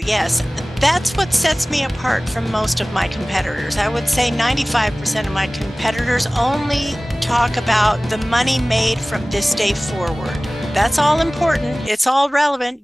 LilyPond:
<<
  \new Staff \with { instrumentName = "Overdriven electric guitar" } { \time 4/4 \key d \mixolydian \tempo 4 = 161 r1 | r1 | r1 | r1 |
r4 <b b'>8 <d' d''>8 <e' e''>4. <b b'>8 | <g g'>4 <a a'>8 <b b'>2 r8 | r4 <d' d''>8 <e' e''>8 <fis' fis''>4. <d' d''>8 | <b b'>4 <c' c''>8 <d' d''>2 <b b'>16 r16 | }
  \new Staff \with { instrumentName = "Distorted electric guitar" } { \clef bass \time 4/4 \key d \mixolydian <e, b, e>4 <e, b, e>8 <e, b, e>8 <e, b, e>4 <e, b, e>8 <e, b, e>8 | <e, b, e>4 <e, b, e>8 <e, b, e>8 <e, b, e>4 <e, b, e>8 <e, b, e>8 | <d a d'>4 <d a d'>8 <d a d'>8 <d a d'>4 <d a d'>8 <d a d'>8 | <d a d'>4 <d a d'>8 <d a d'>8 <d a d'>4 <d a d'>8 <d a d'>8 |
<e, b, e>8 <e, b,>8 <e, b,>8 <e, b,>8 <e, b,>8 <e, b,>8 <e, b,>8 <e, b,>8 | <e, b, e>8 <e, b,>8 <e, b,>8 <e, b,>8 <e, b,>8 <e, b,>8 <e, b,>8 <e, b,>8 | <d a d'>8 <d a>8 <d a>8 <d a>8 <d a>8 <d a>8 <d a>8 <d a>8 | <d a d'>8 <d a>8 <d a>8 <d a>8 <d a>8 <d a>8 <d a>8 <d a>8 | }
  \new Staff \with { instrumentName = "Grand piano" } { \clef bass \time 4/4 \key d \mixolydian e,,8 e,,8 d,8 e,,8 e,,4 e,,4 | e,,8 e,,8 e,,8 e,,8 e,,8 d,,8 e,,4 | d,8 d,8 c8 d,8 d,4 d,4 | d,8 d,8 d,8 d,8 d,8 c,8 d,4 |
e,,8 g,,8 d,,4 e,,8 d,8 e,,8 e,,8 | e,,8 e,,8 e,,8 e,,8 e,,8 e,,8 e,,8 cis,8 | d,8 fis,8 c,4 d,8 c8 d,8 d,8 | d,8 d,8 d,8 d,8 d,8 d,8 d,8 d,8 | }
  \new DrumStaff \with { instrumentName = "Drums" } \drummode { \time 4/4 <hho bd>8 sn8 <hho bd>8 sn8 <hho bd>8 sn8 <hho bd>8 sn8 | <hho bd>8 sn8 <hho bd>8 sn8 <hho bd>8 sn8 <hho bd>8 sn8 | <hho bd>8 sn8 <hho bd>8 sn8 <hho bd>8 sn8 <hho bd>8 sn8 | <hho bd>8 sn8 <hho bd>8 sn8 <bd sn>8 sn8 <bd sn>8 sn8 |
<cymc bd>8 sn8 <hho bd>8 sn8 <hho bd>8 sn8 <hho bd>8 sn16 bd16 | <hho bd>8 sn8 <hho bd>8 sn8 <hho bd>8 sn8 <hho bd>8 sn16 bd16 | <hho bd>8 sn8 <hho bd>8 sn8 <hho bd>8 sn8 <hho bd>8 sn16 bd16 | <hho bd>8 sn8 <hho bd>8 sn8 <hho bd>8 sn8 <bd sn>8 sn8 | }
>>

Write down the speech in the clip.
Yes, that's what sets me apart from most of my competitors. I would say 95% of my competitors only talk about the money made from this day forward. That's all important. It's all relevant.